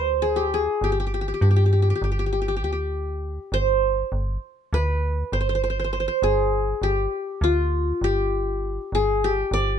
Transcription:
Already playing: D2 G4 C5
0.22 G#4
0.36 G4
0.54 G#4
0.81 G1 G4
0.92 G4
1.00 G4
1.07 G4
1.14 G4
1.21 G4
1.28 G4
1.34 G4
1.41 G2 G4
1.51 G4
1.56 G4
1.66 G4
1.73 G4
1.82 G4
1.90 G4
1.95 G4
2.02 G1 G4
2.12 G4
2.19 G4
2.26 G4
2.33 G4
2.42 G4
2.48 G4
2.56 G4
2.62 D2 G4
2.72 G4
3.52 G1 C5
4.12 G1
4.73 D2 B4
5.32 G1 C5
5.41 C5
5.49 C5
5.55 C5
5.64 C5
5.70 C5
5.79 C5
5.84 C5
5.93 C5
6.00 C5
6.08 C5
6.22 G1 G#4
6.82 G1 G4
7.41 D2 F4
8.01 G1 G4
8.92 G1 G#4
9.24 G4
9.51 G1 D5

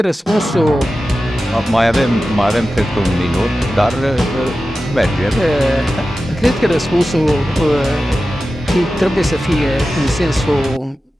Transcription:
0.26 snare
0.40 high tom
0.53 mid tom
0.67 floor tom
0.81 E1 E2 B2 E3, kick, ride
1.09 B1 B2 F#3 B3, kick, ride
1.38 G1 G2 D3 G3, ride
1.65 E1 E2 B2, ride
1.94 E1 E2 B2 E3, kick, snare, ride
2.22 ride
2.49 E1 E2 B2, snare, ride
2.77 G1 G2 D3, kick, ride
2.82 G3
3.05 E1 E2, kick, ride
3.09 B2 E3
3.33 B1 B2 F#3 B3, ride
3.62 G1 G2 D3 G3, kick, ride
3.90 E1 E2 B2, ride
4.18 E1 E2 B2 E3, kick, snare, ride
4.46 ride
4.75 E1 E2 B2, ride
5.03 G1 G2 D3 G3, kick, ride
5.31 E1 E2 B2 E3, kick, ride
5.58 B1 B2 F#3 B3, ride
5.87 G1 G2 D3 G3, kick, ride
6.15 E1 E2 B2, ride
6.44 E1 E2 B2 E3, kick, snare, ride
6.72 ride
6.99 E1 E2 B2, snare, ride
7.28 G1 G2 D3 G3, kick, ride
7.56 E1 E2 B2 E3, kick, ride
7.84 B1 B2 F#3 B3, ride
8.11 G1 G2 D3 G3, kick, ride
8.39 E1 E2 B2, ride
8.68 E1 E2 B2 E3, kick, snare, ride
8.97 ride
9.24 D2 D3 A3 D4, kick, ride
9.52 A1 A2 E3 A3, kick, ride
9.79 E1 E2 B2 E3, kick, crash
10.07 B1 B2 F#3 B3, kick, ride
10.36 G1 G2 D3 G3, kick, ride
10.64 E1 E2 B2, ride

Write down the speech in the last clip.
răspunsul... Mai avem, mai avem, cred că un minut, dar uh, Merge. Cred că răspunsul trebuie să fie în sensul